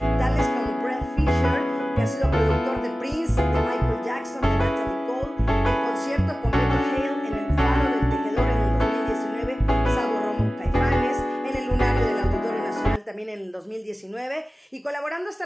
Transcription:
Already playing: A1 B3 C#4 E4 G#4 E5
0.38 B3 C#4 E4 G#4
0.65 muted fingered electric bass stroke
1.01 muted fingered electric bass stroke
1.18 C#2
1.26 E2 B3 C#4 E4 G#4
1.43 B3 C#4 E4 B4
1.80 B4
1.97 A2 E4 C#5
2.23 C#2 G#4 E5
2.32 D2 B3 E4 F4 A4
2.49 B3 E4 F4 A4
2.76 muted fingered electric bass stroke
3.12 muted fingered electric bass stroke
3.29 A1
3.37 D2 B3 E4 F4 G#4
3.54 B3 E4 F4 A4
3.81 B1
4.43 F#1 C#4 E4 G#4 A4
4.59 C#4 E4 G#4 B4
4.86 muted fingered electric bass stroke
5.22 muted fingered electric bass stroke
5.39 A1
5.48 F#1 C#4 E4 G#4 A4
5.65 C#4 E4 G#4 B4
6.18 F#2
6.44 A#1
6.53 B1 C#4 D4 F#4 A4
6.69 C#4 D4 F#4 A4
6.97 muted fingered electric bass stroke
7.32 E5, muted fingered electric bass stroke
7.50 D2
7.58 B1 C#4 D4 F#4 A4 F#5
7.74 C#4 D4 F#4 A4
7.85 F#5
8.02 B1
8.11 A5
8.37 A1 B3 C#4 E4 G#4 B5
8.80 B3 C#4 E4 A4
9.08 muted fingered electric bass stroke
9.43 muted fingered electric bass stroke
9.60 G#1
9.68 A1 B3 C#4 E4 G#4
9.85 B3 C#4 E4 B4
10.39 A2
10.65 D#1
10.74 E1 B3 D4 F#4 G#4
10.91 B3 D4 F#4 G#4
11.18 muted fingered electric bass stroke
11.54 muted fingered electric bass stroke
11.71 E1
11.79 G#1 B3 D4 F#4 G#4
11.96 B3 D4 F#4 G#4
12.23 E1
12.33 G#3 E4
12.50 F#4
12.59 B3 G#4
12.76 D4 B4
12.85 F#1 A3 C#4 E4 G#4

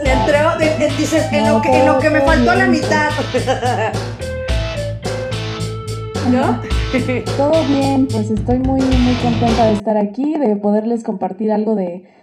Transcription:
0.06 A1 A2 E3 A3 E5, kick, closed hi-hat
0.32 A1 E5, closed hi-hat
0.60 A1, snare, closed hi-hat
0.88 A1 A2 E3 A3, closed hi-hat
1.16 A1 G5, closed hi-hat
1.44 A1 A5, closed hi-hat
1.71 G2, snare, closed hi-hat
1.98 A1 E5, closed hi-hat
2.27 A1 A2 E3 A3 D5, kick, closed hi-hat
2.54 A1 C5, closed hi-hat
2.81 A1, snare, closed hi-hat
3.10 A1 A2 E3 A3, closed hi-hat
3.37 A1, closed hi-hat
3.64 A2, closed hi-hat
3.92 A1, snare, closed hi-hat
4.20 E1 C5, closed hi-hat
4.48 A1 A2 E3 A3 E5, kick, closed hi-hat
4.75 A1 D5, closed hi-hat
5.03 A1 C5, snare, closed hi-hat
5.31 A1 A2 E3 A3 A4, closed hi-hat
5.59 A1, closed hi-hat
5.87 A1, closed hi-hat
6.15 G2, snare, closed hi-hat
6.42 A1, closed hi-hat
6.70 A1 A2 E3 A3, kick, closed hi-hat
6.98 A1, closed hi-hat
7.26 A1, snare, closed hi-hat
7.53 A1 A2 E3 A3, closed hi-hat
7.81 A1, closed hi-hat
8.09 A2, closed hi-hat
8.37 A1, kick
8.51 kick
8.64 E1, kick
8.79 snare
8.92 A1 A2 E3 A3 E4 B4, kick, crash
9.06 G1 G2 D3
9.19 A1 A2 E3, crash
9.33 A1 A2 E3
9.46 C2 C3 G3, snare, crash
9.61 A1 A2 E3
9.75 crash

